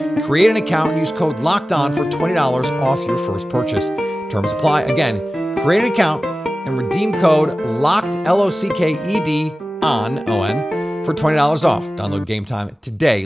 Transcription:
Already playing: grand piano D#3 D#4 D#5, hollow-body jazz guitar D4
0.17 hollow-body jazz guitar D#4
0.39 grand piano A3 A4 C5
0.62 hollow-body jazz guitar D4
0.84 grand piano D#3 D#4 D#5, hollow-body jazz guitar A4
1.07 grand piano A3 A4 C5
1.30 grand piano A3 A4 C5
1.75 grand piano D3 D4 D5
1.97 grand piano D3 D4 D5, hollow-body jazz guitar F4
2.13 hollow-body jazz guitar A#4
2.19 grand piano F3 A#3 F4, hollow-body jazz guitar A4
2.64 grand piano D3 D4 D5, hollow-body jazz guitar A#4
2.86 grand piano F3 F4 A#4, hollow-body jazz guitar C5
3.09 grand piano F3 F4 A#4, hollow-body jazz guitar C5
3.54 grand piano D#3 D#4 D#5
3.77 hollow-body jazz guitar G4
3.98 grand piano G3 G4 A#4, hollow-body jazz guitar A#4
4.43 grand piano D#3 D#4 D#5, hollow-body jazz guitar C5
4.66 grand piano G3 G4 A#4, hollow-body jazz guitar D5
4.87 grand piano G3 G4 A#4, hollow-body jazz guitar D5
5.34 grand piano E3 E4 E5
5.56 grand piano E3 E4 E5, hollow-body jazz guitar G4
5.78 grand piano G3 G4 A#4, hollow-body jazz guitar A#4
6.23 grand piano E3 E4 E5, hollow-body jazz guitar C5
6.45 grand piano G3 G4 A#4, hollow-body jazz guitar A#4
6.68 grand piano G3 G4 A#4
6.91 hollow-body jazz guitar G4
7.13 grand piano F3 F4 F5, hollow-body jazz guitar A4
7.58 grand piano A3 A4 C5
8.02 grand piano F3 F4 F5
8.25 grand piano A3 A4 C5
8.48 grand piano A3 A4 C5
8.70 hollow-body jazz guitar C5
8.93 grand piano D#3 D#4 D#5
9.15 grand piano D#3 D#4, hollow-body jazz guitar A#4
9.60 grand piano G3 G4
9.82 grand piano A#3 A#4, hollow-body jazz guitar G4
10.27 grand piano G3 G4, hollow-body jazz guitar F4
10.49 grand piano D#4 D#5, hollow-body jazz guitar G4
10.71 grand piano F3 F4, hollow-body jazz guitar A4
11.17 grand piano A3 A4
11.61 grand piano F3 F4
12.07 grand piano D3 D4

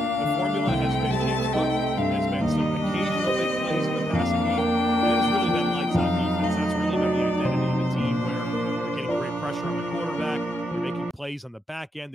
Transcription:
Already playing: grand piano D2 A#3 F4 D5, cello A#3, viola D4, violin F5
0.24 grand piano D3, cello A3
0.67 grand piano C2, viola C4, violin G5
1.10 grand piano G3, violin A5
1.53 viola C4, grand piano D#4 D#5, violin G5
1.97 grand piano G2, violin F5
2.40 grand piano D#2, cello G3, viola D#4, violin D#5
2.83 grand piano G3, viola D4
3.26 cello G3, viola C4, grand piano G4 C5
3.70 grand piano D#3
4.13 grand piano F2, cello A#3, viola D4, violin F5
4.58 grand piano A#3, violin G5
5.02 grand piano F4 D5
5.48 grand piano F3
5.94 grand piano F2, cello F#3, viola D#4, violin F5
6.43 grand piano A3, violin D#5
6.93 grand piano F#4 D#5, violin D5
7.45 grand piano C3, violin C5
7.98 grand piano A#2, cello F3, viola D4, violin C5
8.53 grand piano A#3
9.08 cello F3, viola D4, grand piano F4 D5, violin A#4
9.64 grand piano F3
10.18 grand piano A#3
10.71 grand piano F3

